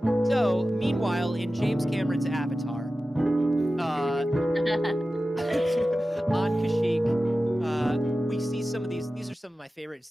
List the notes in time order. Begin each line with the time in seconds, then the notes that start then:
0.03 A2 A3 C#4
0.07 B4 G#5
0.45 A4
0.82 A#2 G3 C#4 G4
0.86 D#4
0.92 E4
1.23 E4
1.59 B2 D3 G#3 C#4 E4
2.01 C#4
3.15 E3 B3 D4 G4
3.26 G#4
3.58 F#4
3.96 G#4
4.32 E3 D4 F4 G#4 B4
4.74 G#4
5.13 A4
5.39 D5 F5
5.51 B4 C#5 E5
5.78 C#5
5.91 D5
6.16 G#4 B4
6.27 A2 E3 C#4 A4 G#5
6.69 A#4
7.04 A#2 G3 C#4 E4
7.47 F#4
7.80 B2 G#3 C#4
7.85 D4 G#4